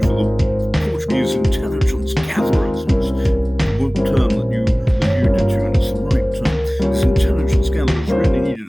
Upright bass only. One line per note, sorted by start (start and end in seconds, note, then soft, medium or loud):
0.03 0.71 G#1 loud
0.74 1.42 D#2 medium
1.45 2.13 C2 medium
2.17 2.85 D#2 medium
2.89 3.62 C2 loud
3.60 4.28 G1 medium
4.32 4.99 A#1 medium
5.03 5.37 F#1 medium
5.38 6.42 G1 medium
6.46 7.14 C#2 medium
7.16 7.85 C2 loud
7.89 8.56 D2 medium